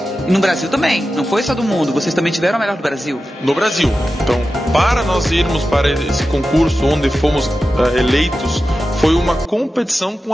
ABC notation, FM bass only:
X:1
M:4/4
L:1/16
Q:1/4=127
K:Ab
V:1 name="FM bass" clef=bass
z16 | z16 | A,,,3 A,,, z3 E,, z A,,,4 A,,,3 | D,,3 D,, z3 A,,, z D,,4 A,,,3 |
A,,,3 A,,, z3 E,, z A,,,4 E,,,3 |]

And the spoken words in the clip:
E no Brasil também, não foi só do mundo, vocês também tiveram a melhor do Brasil. No Brasil. Então, para nós irmos para esse concurso onde fomos uh, eleitos, foi uma competição com